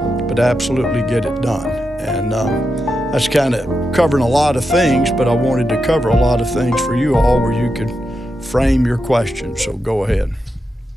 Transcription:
0, 0, Header, 1, 2, 480
1, 0, Start_track
1, 0, Key_signature, -2, "major"
1, 0, Tempo, 609137
1, 29, Time_signature, 4, 2, 24, 8
1, 7656, End_track
2, 0, Start_track
2, 0, Title_t, "Grand piano"
2, 0, Program_c, 0, 0
2, 0, Note_on_c, 0, 65, 57
2, 0, Note_on_c, 0, 77, 73
2, 6, Note_on_c, 0, 42, 46
2, 13, Note_on_c, 0, 53, 42
2, 30, Note_on_c, 0, 56, 42
2, 41, Note_on_c, 0, 58, 50
2, 324, Note_off_c, 0, 65, 0
2, 348, Note_on_c, 0, 73, 60
2, 354, Note_on_c, 0, 61, 50
2, 366, Note_off_c, 0, 77, 0
2, 648, Note_off_c, 0, 61, 0
2, 662, Note_on_c, 0, 75, 70
2, 676, Note_off_c, 0, 73, 0
2, 678, Note_on_c, 0, 63, 52
2, 961, Note_off_c, 0, 75, 0
2, 969, Note_off_c, 0, 63, 0
2, 983, Note_on_c, 0, 73, 69
2, 1002, Note_on_c, 0, 61, 56
2, 1281, Note_off_c, 0, 73, 0
2, 1291, Note_off_c, 0, 61, 0
2, 1298, Note_on_c, 0, 75, 65
2, 1313, Note_on_c, 0, 63, 54
2, 1598, Note_off_c, 0, 75, 0
2, 1606, Note_off_c, 0, 63, 0
2, 1635, Note_on_c, 0, 77, 73
2, 1647, Note_on_c, 0, 65, 55
2, 1899, Note_on_c, 0, 48, 56
2, 1927, Note_off_c, 0, 77, 0
2, 1932, Note_off_c, 0, 42, 0
2, 1932, Note_on_c, 0, 55, 50
2, 1933, Note_off_c, 0, 65, 0
2, 1935, Note_off_c, 0, 53, 0
2, 1944, Note_off_c, 0, 56, 0
2, 1947, Note_off_c, 0, 58, 0
2, 1947, Note_on_c, 0, 79, 74
2, 1959, Note_on_c, 0, 58, 47
2, 1964, Note_on_c, 0, 67, 61
2, 1988, Note_on_c, 0, 63, 59
2, 2018, Note_off_c, 0, 79, 0
2, 2033, Note_off_c, 0, 67, 0
2, 2265, Note_on_c, 0, 81, 68
2, 2279, Note_on_c, 0, 69, 54
2, 2879, Note_on_c, 0, 41, 49
2, 2880, Note_off_c, 0, 48, 0
2, 2893, Note_on_c, 0, 53, 44
2, 2897, Note_off_c, 0, 55, 0
2, 2907, Note_off_c, 0, 63, 0
2, 2910, Note_off_c, 0, 58, 0
2, 2913, Note_on_c, 0, 57, 41
2, 2919, Note_on_c, 0, 63, 54
2, 3192, Note_off_c, 0, 81, 0
2, 3199, Note_off_c, 0, 69, 0
2, 3703, Note_on_c, 0, 77, 89
2, 3720, Note_on_c, 0, 65, 55
2, 3814, Note_on_c, 0, 46, 54
2, 3832, Note_off_c, 0, 53, 0
2, 3844, Note_on_c, 0, 53, 50
2, 3851, Note_off_c, 0, 41, 0
2, 3868, Note_off_c, 0, 57, 0
2, 3871, Note_off_c, 0, 63, 0
2, 3871, Note_on_c, 0, 55, 50
2, 3888, Note_off_c, 0, 65, 0
2, 3899, Note_on_c, 0, 65, 60
2, 4179, Note_on_c, 0, 74, 66
2, 4197, Note_off_c, 0, 77, 0
2, 4198, Note_on_c, 0, 62, 52
2, 4489, Note_off_c, 0, 62, 0
2, 4490, Note_on_c, 0, 75, 71
2, 4509, Note_on_c, 0, 63, 54
2, 4511, Note_off_c, 0, 74, 0
2, 4805, Note_off_c, 0, 63, 0
2, 4815, Note_on_c, 0, 77, 76
2, 4819, Note_off_c, 0, 65, 0
2, 4827, Note_off_c, 0, 75, 0
2, 4831, Note_on_c, 0, 65, 60
2, 5118, Note_off_c, 0, 53, 0
2, 5130, Note_on_c, 0, 53, 39
2, 5153, Note_on_c, 0, 60, 42
2, 5277, Note_off_c, 0, 65, 0
2, 5296, Note_on_c, 0, 84, 91
2, 5312, Note_on_c, 0, 72, 71
2, 5315, Note_off_c, 0, 77, 0
2, 5599, Note_off_c, 0, 84, 0
2, 5607, Note_off_c, 0, 72, 0
2, 5626, Note_on_c, 0, 82, 80
2, 5639, Note_on_c, 0, 70, 60
2, 5761, Note_off_c, 0, 46, 0
2, 5768, Note_off_c, 0, 55, 0
2, 5772, Note_off_c, 0, 53, 0
2, 5776, Note_on_c, 0, 46, 46
2, 5780, Note_on_c, 0, 55, 41
2, 5784, Note_on_c, 0, 53, 41
2, 5785, Note_on_c, 0, 62, 53
2, 5790, Note_off_c, 0, 60, 0
2, 7078, Note_on_c, 0, 65, 39
2, 7198, Note_off_c, 0, 82, 0
2, 7204, Note_off_c, 0, 70, 0
2, 7240, Note_on_c, 0, 67, 39
2, 7322, Note_off_c, 0, 65, 0
2, 7405, Note_on_c, 0, 70, 42
2, 7534, Note_off_c, 0, 67, 0
2, 7562, Note_on_c, 0, 72, 44
2, 7646, Note_off_c, 0, 70, 0
2, 7656, Note_off_c, 0, 46, 0
2, 7656, Note_off_c, 0, 53, 0
2, 7656, Note_off_c, 0, 55, 0
2, 7656, Note_off_c, 0, 62, 0
2, 7656, Note_off_c, 0, 72, 0
2, 7656, End_track
0, 0, End_of_file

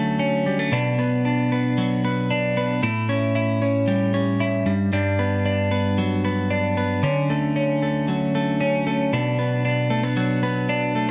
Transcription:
0, 0, Header, 1, 2, 480
1, 0, Start_track
1, 0, Key_signature, 2, "major"
1, 0, Tempo, 524934
1, 668, Time_signature, 4, 2, 24, 8
1, 10157, End_track
2, 0, Start_track
2, 0, Title_t, "Clean electric guitar"
2, 0, Program_c, 0, 27
2, 0, Note_on_c, 0, 50, 74
2, 0, Note_on_c, 0, 54, 56
2, 0, Note_on_c, 0, 57, 57
2, 0, Note_on_c, 0, 61, 52
2, 166, Note_off_c, 0, 61, 0
2, 177, Note_on_c, 0, 61, 59
2, 421, Note_off_c, 0, 57, 0
2, 424, Note_on_c, 0, 55, 56
2, 540, Note_off_c, 0, 55, 0
2, 540, Note_on_c, 0, 57, 44
2, 656, Note_off_c, 0, 50, 0
2, 659, Note_on_c, 0, 47, 76
2, 662, Note_off_c, 0, 61, 0
2, 666, Note_on_c, 0, 62, 61
2, 712, Note_off_c, 0, 57, 0
2, 903, Note_on_c, 0, 59, 55
2, 1134, Note_off_c, 0, 62, 0
2, 1145, Note_on_c, 0, 62, 59
2, 1379, Note_off_c, 0, 59, 0
2, 1390, Note_on_c, 0, 59, 54
2, 1623, Note_off_c, 0, 54, 0
2, 1627, Note_on_c, 0, 54, 58
2, 1859, Note_off_c, 0, 59, 0
2, 1870, Note_on_c, 0, 59, 57
2, 2097, Note_off_c, 0, 62, 0
2, 2108, Note_on_c, 0, 62, 62
2, 2340, Note_off_c, 0, 59, 0
2, 2351, Note_on_c, 0, 59, 55
2, 2584, Note_on_c, 0, 45, 73
2, 2586, Note_off_c, 0, 62, 0
2, 2587, Note_off_c, 0, 47, 0
2, 2590, Note_on_c, 0, 64, 66
2, 2638, Note_off_c, 0, 54, 0
2, 2639, Note_off_c, 0, 59, 0
2, 2827, Note_on_c, 0, 61, 56
2, 3055, Note_off_c, 0, 64, 0
2, 3066, Note_on_c, 0, 64, 65
2, 3298, Note_off_c, 0, 61, 0
2, 3309, Note_on_c, 0, 61, 54
2, 3545, Note_on_c, 0, 55, 55
2, 3774, Note_off_c, 0, 61, 0
2, 3785, Note_on_c, 0, 61, 53
2, 4016, Note_off_c, 0, 64, 0
2, 4027, Note_on_c, 0, 64, 64
2, 4258, Note_off_c, 0, 45, 0
2, 4262, Note_on_c, 0, 43, 72
2, 4317, Note_off_c, 0, 61, 0
2, 4318, Note_off_c, 0, 64, 0
2, 4494, Note_off_c, 0, 43, 0
2, 4505, Note_on_c, 0, 43, 79
2, 4510, Note_on_c, 0, 62, 64
2, 4745, Note_on_c, 0, 59, 56
2, 4985, Note_off_c, 0, 62, 0
2, 4989, Note_on_c, 0, 62, 60
2, 5213, Note_off_c, 0, 59, 0
2, 5224, Note_on_c, 0, 59, 58
2, 5466, Note_off_c, 0, 55, 0
2, 5470, Note_on_c, 0, 54, 53
2, 5701, Note_off_c, 0, 59, 0
2, 5712, Note_on_c, 0, 59, 58
2, 5944, Note_off_c, 0, 62, 0
2, 5948, Note_on_c, 0, 62, 58
2, 6182, Note_off_c, 0, 59, 0
2, 6193, Note_on_c, 0, 59, 48
2, 6428, Note_off_c, 0, 43, 0
2, 6428, Note_on_c, 0, 50, 75
2, 6431, Note_off_c, 0, 62, 0
2, 6435, Note_on_c, 0, 61, 63
2, 6480, Note_off_c, 0, 59, 0
2, 6674, Note_on_c, 0, 57, 56
2, 6902, Note_off_c, 0, 61, 0
2, 6913, Note_on_c, 0, 61, 62
2, 7144, Note_off_c, 0, 57, 0
2, 7155, Note_on_c, 0, 57, 51
2, 7386, Note_off_c, 0, 54, 0
2, 7390, Note_on_c, 0, 54, 53
2, 7624, Note_off_c, 0, 57, 0
2, 7635, Note_on_c, 0, 57, 54
2, 7858, Note_off_c, 0, 61, 0
2, 7869, Note_on_c, 0, 61, 62
2, 8097, Note_off_c, 0, 57, 0
2, 8108, Note_on_c, 0, 57, 53
2, 8345, Note_off_c, 0, 50, 0
2, 8349, Note_off_c, 0, 61, 0
2, 8349, Note_on_c, 0, 47, 76
2, 8353, Note_on_c, 0, 62, 67
2, 8397, Note_off_c, 0, 57, 0
2, 8584, Note_on_c, 0, 59, 55
2, 8813, Note_off_c, 0, 62, 0
2, 8824, Note_on_c, 0, 62, 61
2, 9052, Note_off_c, 0, 59, 0
2, 9055, Note_on_c, 0, 57, 58
2, 9174, Note_off_c, 0, 57, 0
2, 9174, Note_on_c, 0, 59, 52
2, 9295, Note_off_c, 0, 54, 0
2, 9298, Note_on_c, 0, 54, 53
2, 9526, Note_off_c, 0, 59, 0
2, 9537, Note_on_c, 0, 59, 59
2, 9766, Note_off_c, 0, 62, 0
2, 9777, Note_on_c, 0, 62, 63
2, 10014, Note_off_c, 0, 59, 0
2, 10018, Note_on_c, 0, 57, 54
2, 10139, Note_off_c, 0, 57, 0
2, 10157, Note_off_c, 0, 47, 0
2, 10157, Note_off_c, 0, 54, 0
2, 10157, Note_off_c, 0, 62, 0
2, 10157, End_track
0, 0, End_of_file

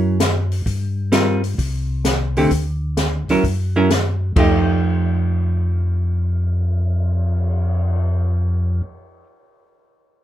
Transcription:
0, 0, Header, 1, 5, 480
1, 0, Start_track
1, 0, Tempo, 462250
1, 692, Time_signature, 4, 2, 24, 8
1, 10631, End_track
2, 0, Start_track
2, 0, Title_t, "Hollow-body jazz guitar"
2, 0, Program_c, 0, 26
2, 0, Note_on_c, 0, 54, 61
2, 0, Note_on_c, 0, 61, 60
2, 0, Note_on_c, 0, 64, 62
2, 0, Note_on_c, 0, 70, 65
2, 182, Note_off_c, 0, 54, 0
2, 184, Note_off_c, 0, 61, 0
2, 187, Note_off_c, 0, 70, 0
2, 188, Note_off_c, 0, 64, 0
2, 1162, Note_on_c, 0, 55, 63
2, 1167, Note_on_c, 0, 60, 59
2, 1172, Note_on_c, 0, 65, 62
2, 1176, Note_on_c, 0, 70, 60
2, 1461, Note_off_c, 0, 55, 0
2, 1463, Note_off_c, 0, 60, 0
2, 1466, Note_off_c, 0, 65, 0
2, 1468, Note_off_c, 0, 70, 0
2, 2460, Note_on_c, 0, 50, 51
2, 2464, Note_on_c, 0, 57, 53
2, 2469, Note_on_c, 0, 67, 64
2, 2472, Note_on_c, 0, 60, 57
2, 2597, Note_off_c, 0, 50, 0
2, 2599, Note_off_c, 0, 57, 0
2, 2601, Note_off_c, 0, 67, 0
2, 2602, Note_off_c, 0, 60, 0
2, 3426, Note_on_c, 0, 54, 59
2, 3432, Note_on_c, 0, 61, 57
2, 3435, Note_on_c, 0, 64, 59
2, 3439, Note_on_c, 0, 70, 66
2, 3560, Note_off_c, 0, 54, 0
2, 3562, Note_off_c, 0, 61, 0
2, 3564, Note_off_c, 0, 64, 0
2, 3566, Note_off_c, 0, 70, 0
2, 3904, Note_on_c, 0, 54, 59
2, 3907, Note_on_c, 0, 64, 62
2, 3908, Note_on_c, 0, 61, 66
2, 3914, Note_on_c, 0, 70, 69
2, 4039, Note_off_c, 0, 54, 0
2, 4040, Note_off_c, 0, 61, 0
2, 4040, Note_off_c, 0, 64, 0
2, 4044, Note_off_c, 0, 70, 0
2, 4531, Note_on_c, 0, 53, 61
2, 4544, Note_on_c, 0, 57, 67
2, 4552, Note_on_c, 0, 63, 60
2, 4565, Note_on_c, 0, 67, 61
2, 9586, Note_off_c, 0, 53, 0
2, 9598, Note_off_c, 0, 57, 0
2, 9606, Note_off_c, 0, 63, 0
2, 9619, Note_off_c, 0, 67, 0
2, 10631, End_track
3, 0, Start_track
3, 0, Title_t, "Tonewheel organ"
3, 0, Program_c, 1, 16
3, 0, Note_on_c, 1, 42, 83
3, 645, Note_off_c, 1, 42, 0
3, 684, Note_on_c, 1, 43, 71
3, 1606, Note_off_c, 1, 43, 0
3, 1642, Note_on_c, 1, 36, 87
3, 2565, Note_off_c, 1, 36, 0
3, 2601, Note_on_c, 1, 38, 80
3, 3371, Note_off_c, 1, 38, 0
3, 3410, Note_on_c, 1, 38, 38
3, 3488, Note_off_c, 1, 38, 0
3, 3570, Note_on_c, 1, 42, 76
3, 4489, Note_off_c, 1, 42, 0
3, 4526, Note_on_c, 1, 41, 77
3, 9158, Note_off_c, 1, 41, 0
3, 10631, End_track
4, 0, Start_track
4, 0, Title_t, "Cymbal swell"
4, 4864, Note_on_c, 9, 59, 43
4, 8283, Note_off_c, 9, 59, 0
4, 10631, End_track
5, 0, Start_track
5, 0, Title_t, "Drums"
5, 208, Note_on_c, 9, 38, 71
5, 208, Note_on_c, 9, 42, 58
5, 312, Note_off_c, 9, 38, 0
5, 312, Note_off_c, 9, 42, 0
5, 535, Note_on_c, 9, 46, 39
5, 639, Note_off_c, 9, 46, 0
5, 686, Note_on_c, 9, 36, 31
5, 691, Note_on_c, 9, 46, 45
5, 789, Note_off_c, 9, 36, 0
5, 795, Note_off_c, 9, 46, 0
5, 1166, Note_on_c, 9, 38, 68
5, 1166, Note_on_c, 9, 42, 53
5, 1270, Note_off_c, 9, 38, 0
5, 1270, Note_off_c, 9, 42, 0
5, 1491, Note_on_c, 9, 46, 37
5, 1595, Note_off_c, 9, 46, 0
5, 1646, Note_on_c, 9, 36, 33
5, 1647, Note_on_c, 9, 46, 46
5, 1750, Note_off_c, 9, 36, 0
5, 1751, Note_off_c, 9, 46, 0
5, 2125, Note_on_c, 9, 38, 66
5, 2125, Note_on_c, 9, 42, 55
5, 2229, Note_off_c, 9, 38, 0
5, 2229, Note_off_c, 9, 42, 0
5, 2455, Note_on_c, 9, 46, 38
5, 2559, Note_off_c, 9, 46, 0
5, 2603, Note_on_c, 9, 46, 45
5, 2606, Note_on_c, 9, 36, 31
5, 2706, Note_off_c, 9, 46, 0
5, 2710, Note_off_c, 9, 36, 0
5, 3085, Note_on_c, 9, 38, 63
5, 3085, Note_on_c, 9, 42, 51
5, 3189, Note_off_c, 9, 38, 0
5, 3189, Note_off_c, 9, 42, 0
5, 3416, Note_on_c, 9, 46, 34
5, 3519, Note_off_c, 9, 46, 0
5, 3571, Note_on_c, 9, 36, 35
5, 3575, Note_on_c, 9, 46, 47
5, 3675, Note_off_c, 9, 36, 0
5, 3679, Note_off_c, 9, 46, 0
5, 4053, Note_on_c, 9, 38, 67
5, 4053, Note_on_c, 9, 42, 51
5, 4157, Note_off_c, 9, 38, 0
5, 4157, Note_off_c, 9, 42, 0
5, 4530, Note_on_c, 9, 36, 58
5, 4531, Note_on_c, 9, 49, 56
5, 4634, Note_off_c, 9, 36, 0
5, 4634, Note_off_c, 9, 49, 0
5, 10631, End_track
0, 0, End_of_file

